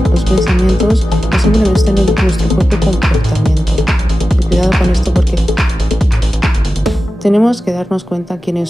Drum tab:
HH |xxoxxxoxxxoxxxox|xxoxxxoxxxoxxxox|xxoxxxoxxxoxxxox|xxoxxxoxxxoxxxox|
CP |----x-------x---|----x----x--x---|----x-------x---|----x----x--x---|
SD |----------------|----------------|----------------|----------------|
FT |----------------|----------------|----------------|----------------|
BD |o---o---o---o---|o---o---o---o---|o---o---o---o---|o---o---o---o---|

HH |o---------------|
CP |----------------|
SD |o---------------|
FT |o---------------|
BD |----------------|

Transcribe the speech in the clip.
los pensamientos o simplemente nuestro propio comportamiento. Y cuidado con esto porque tenemos que darnos cuenta quiénes